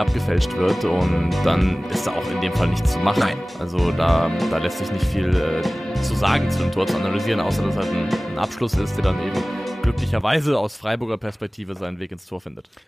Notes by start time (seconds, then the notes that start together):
Already playing: G3 B3 D4 F#4 B4
0.08 F#1, kick, closed hi-hat
0.38 G3 B3 D4 F#4 B4, kick, closed hi-hat
0.68 cross-stick, snare, closed hi-hat
1.00 D2, closed hi-hat
1.29 G1 G3 B3 D4 F#4 B4, closed hi-hat
1.61 kick, closed hi-hat
1.81 G3 B3 D4 F#4 B4
1.92 cross-stick, snare, closed hi-hat
2.24 closed hi-hat
2.55 A1, closed hi-hat
2.85 G3 B3 D4 F#4 B4, kick, closed hi-hat
3.16 cross-stick, snare, closed hi-hat
3.48 closed hi-hat
3.78 F1 A3 C4 D4 F4 C5, kick, closed hi-hat
4.09 kick, closed hi-hat
4.40 cross-stick, snare, closed hi-hat
4.72 closed hi-hat
5.03 E1, kick, closed hi-hat
5.33 A3 C4 D4 F4 C5, kick, closed hi-hat
5.63 cross-stick, snare, closed hi-hat
5.95 C2, closed hi-hat
6.26 F1 A3 C4 D4 F4 C5, closed hi-hat
6.57 closed hi-hat
6.75 A3 C4 D4 F4 C5
6.87 cross-stick, snare, closed hi-hat
7.19 closed hi-hat
7.50 G1, closed hi-hat
7.79 A3 C4 D4 F4 C5, closed hi-hat
8.11 cross-stick, snare, closed hi-hat
8.43 closed hi-hat
8.73 G1 G3 B3 D4 F#4 B4, kick, closed hi-hat
9.04 kick, closed hi-hat
9.35 cross-stick, snare, closed hi-hat
9.67 closed hi-hat
9.84 kick
9.97 F#1, closed hi-hat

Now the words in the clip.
abgefälscht wird. Und dann ist da auch in dem Fall nichts zu machen. Nein. Also da, da lässt sich nicht viel äh, zu sagen zu dem Tor, zu analysieren, außer dass es halt ein, ein Abschluss ist, der dann eben glücklicherweise aus Freiburger Perspektive seinen Weg ins Tor findet.